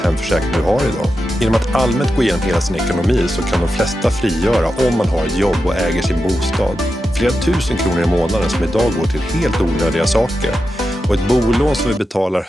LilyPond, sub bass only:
\new Staff \with { instrumentName = "Sub bass" } { \clef bass \time 4/4 \key a \minor \tempo 4 = 120 a,,16 r16 a,,8 a,,16 r16 a,,16 r16 a,,8 a,,16 a,,16 a,,8 a,,16 r16 | g,,16 r16 g,,8 g,,16 r16 g,,16 r16 g,,8 g,,16 g,,16 g,,8 g,,16 r16 | f,,16 r16 f,,8 f,,16 r16 f,,16 r16 f,,8 f,,16 f,,16 c,8 f,,8 | c,16 r16 c,8 c,16 r16 c,16 r16 c,8 c,16 c,16 c,8 c,16 r16 |
a,,16 r16 a,,8 a,,16 r16 a,,16 r16 a,,8 a,,16 a,,16 a,,8 a,,16 r16 | g,,16 r16 g,,8 g,,16 r16 g,,16 r16 g,,8 g,,16 g,,16 g,,8 g,,16 r16 | }